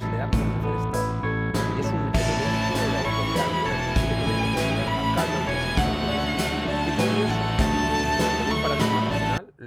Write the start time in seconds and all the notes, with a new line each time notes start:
Already playing: A1 A3 B3 E4 B4 C#5
0.02 A4
0.32 A1 A3, kick, closed hi-hat
0.63 B3 A4
0.93 A1 E4 B4, closed hi-hat
1.23 A1 A4 C#5
1.53 A1 E4, snare, closed hi-hat
1.83 A1 A4 C#5
2.14 A1 A2 E3 A3 E5 A5, kick, snare, crash
2.22 A2 E3
2.29 A2 E3
2.37 A2 E3
2.44 A1 A2 E3 E4 C#5
2.53 A2 E3
2.61 A2 E3
2.68 A2 E3
2.74 A1 A2 E3 C#4, snare, closed hi-hat
2.84 A2 E3
2.92 A2 E3
3.00 A2 E3
3.04 A1 A2 E3 E4 C#5 C#6
3.16 A2 E3
3.23 A2 E3
3.31 E2 A2 E3 B4 B5
3.36 A2, snare, closed hi-hat
3.40 E3
3.46 A2 E3
3.55 A2 E3
3.63 E1 A2 E3 C#5 A5
3.70 A2 E3
3.78 A2 E3
3.86 A2 E3
3.95 A1 A2 E3 A3 G#5, kick, snare, closed hi-hat
4.02 A2 E3
4.09 A2 E3
4.18 A2 E3
4.25 A1 A2 E3 E4 A4
4.33 A2 E3
4.40 A2 E3
4.48 A2 E3
4.56 A1 A2 E3 C#4 B4, snare, closed hi-hat
4.63 A2 E3
4.71 A2 E3
4.77 A2 E3
4.86 A1 A2 E3 E4 B5
4.94 A2 E3
5.01 A2 E3
5.09 A2 E3
5.16 E2 A2 E3 A5, snare, closed hi-hat
5.24 A2 E3
5.31 A2 E3
5.39 A2 E3
5.46 E1 A2 E3 C#5 G#5
5.55 A2 E3
5.62 A2 E3
5.68 A2 E3
5.77 D2 D3 A3 F#5, kick, snare, closed hi-hat
5.85 D3 A3
5.92 D3 A3
6.01 D3 A3
6.06 D2 D3 A3 C#4 D5
6.16 D3 A3
6.24 D3 A3
6.31 D3 A3
6.37 D2 D3 A3, snare, closed hi-hat
6.41 A3
6.47 D3 A3
6.55 D3 A3
6.64 D2 D3 A3
6.68 D3 A3 D5 A5
6.78 D3 A3
6.87 D3 A3
6.95 A2 D3 A3 F#4 B4 G#5, snare, closed hi-hat
7.02 D3 A3
7.11 D3 A3
7.18 D3 A3
7.26 A1 D3 A3 A4
7.31 D3 A3 F#5
7.42 D3 A3
7.50 D3 A3
7.58 D2 D3 A3 A5, kick, snare, closed hi-hat
7.67 D3 A3
7.73 D3 A3
7.81 D3 A3
7.88 D2 D3 A3 A4
7.96 D3 A3
8.04 D3 A3
8.10 D3 A3
8.19 D2 D3 A3 B4, snare, closed hi-hat
8.27 D3 A3
8.35 D3 A3
8.41 D3 A3
8.49 D2 D3 A3 A4 C#6
8.57 D3 A3
8.65 D3 A3
8.71 D3 A3
8.79 A2 D3 A3 F#4 B5, snare, closed hi-hat
8.87 D3 A3
8.94 D3 A3
9.02 D3 A3
9.09 A1 D3 A3 A4 D5 A5
9.17 D3 A3
9.25 D3 A3
9.33 D3 A3